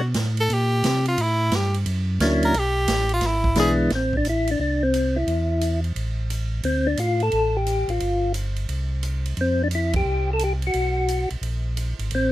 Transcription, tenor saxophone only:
0.40 0.55 A4 loud
0.53 1.08 G4 medium
1.08 1.23 F4 medium
1.22 1.57 E4 medium
1.55 1.76 G4 medium
2.45 2.60 A#4 loud
2.59 3.13 G4 medium
3.13 3.28 F4 medium
3.27 3.59 E4 medium
3.59 3.72 G#4 loud

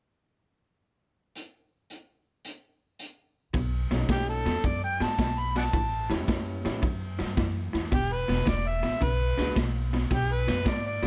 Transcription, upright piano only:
3.91 4.60 F#3 soft
3.91 4.61 A3 soft
3.91 4.61 C#4 soft
3.91 4.61 D#4 soft
6.10 6.61 G3 medium
6.10 6.61 B3 soft
6.10 6.62 C#4 medium
6.10 6.62 E4 medium
6.64 6.80 G3 medium
6.64 6.81 B3 medium
6.64 6.81 C#4 soft
6.64 6.81 E4 medium
9.38 9.54 G#3 medium
9.38 9.54 B3 soft
9.38 9.55 D4 medium
9.38 9.55 F#4 medium
11.02 11.06 A3 soft
11.02 11.06 C#4 soft

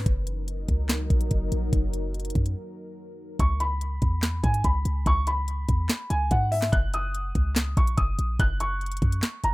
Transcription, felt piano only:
3.40 3.59 C#6 medium
3.60 4.40 B5 medium
4.43 4.63 G#5 medium
4.64 5.04 B5 medium
5.07 5.26 C#6 loud
5.27 6.07 B5 medium
6.10 6.30 G#5 medium
6.31 6.51 F#5 medium
6.52 6.71 E5 medium
6.72 6.92 F#6 medium
6.94 7.73 D#6 medium
7.77 7.97 C#6 medium
7.97 8.37 D#6 medium
8.40 8.59 F#6 loud
8.60 9.40 C#6 medium
9.44 9.53 A#5 medium

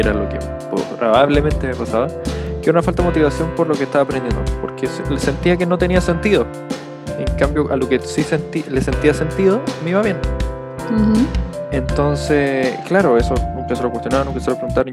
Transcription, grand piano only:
0.00 0.98 D3 medium
0.00 0.98 C4 medium
0.00 0.22 G4 soft
0.00 0.22 C5 soft
0.04 0.98 F4 medium
0.04 0.98 D5 medium
1.15 1.78 D3 medium
1.15 1.78 C4 medium
1.15 1.22 E4 soft
1.15 1.78 G4 medium
1.22 1.81 F4 medium
1.87 2.82 D3 medium
1.87 2.83 C4 soft
1.87 2.83 F4 soft
1.87 2.83 E5 medium
2.99 3.94 C3 loud
2.99 3.94 C4 medium
2.99 3.94 E4 medium
2.99 3.94 B4 loud
4.10 4.74 C3 medium
4.10 4.74 C4 medium
4.10 4.74 E4 medium
4.10 4.74 G4 medium
4.85 5.79 E3 medium
4.85 5.79 C4 medium
4.85 5.79 E4 medium
4.85 5.80 B4 medium
5.95 6.90 D3 medium
5.95 6.90 D4 medium
5.95 6.90 F4 medium
5.95 6.90 C5 loud
7.06 7.70 D3 medium
7.06 7.70 D4 medium
7.06 7.70 F4 medium
7.06 7.70 C5 medium
7.80 8.75 D3 medium
7.80 8.75 D4 medium
7.80 8.76 F4 medium
7.80 8.76 C5 medium
8.92 9.87 C3 loud
8.92 9.87 C4 medium
8.92 8.99 D#4 medium
8.92 9.87 B4 loud
8.99 9.90 E4 medium
10.03 10.66 C3 medium
10.03 10.67 C4 medium
10.03 10.67 E4 medium
10.03 10.67 B4 medium
10.77 11.72 E3 medium
10.77 11.72 C4 medium
10.77 11.73 E4 medium
10.77 10.85 A#4 medium
10.85 11.76 B4 medium
11.89 12.84 D3 medium
11.89 12.84 D4 medium
11.89 12.84 F4 medium
11.89 12.84 C5 medium
13.00 13.63 D3 medium
13.00 13.63 D4 medium
13.00 13.64 F4 medium
13.00 13.64 A4 medium
13.74 14.69 D3 medium
13.74 14.69 D4 medium
13.74 14.69 F4 medium
13.74 14.69 C5 medium

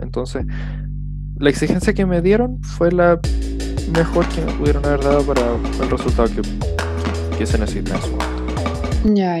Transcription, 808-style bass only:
0.00 0.38 F1 medium
0.40 1.80 G1 medium
1.82 3.22 G1 medium
3.24 3.76 A1 medium
3.77 4.83 A1 medium
4.84 5.54 A1 medium
5.55 6.07 A1 loud
6.08 6.60 E1 loud
6.61 7.67 E2 loud
7.68 8.02 E1 medium
8.03 8.55 B1 loud
8.57 8.91 E2 loud
8.92 9.08 F1 loud

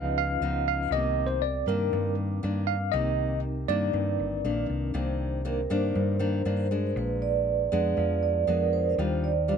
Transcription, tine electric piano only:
0.00 0.17 F5 medium
0.18 0.67 F5 medium
0.68 0.91 F5 medium
0.92 1.27 D#5 medium
1.27 1.43 C5 medium
1.42 1.65 D5 medium
1.68 2.14 A#4 medium
2.67 2.93 F5 medium
2.92 3.39 D#5 medium
3.68 4.65 D5 medium

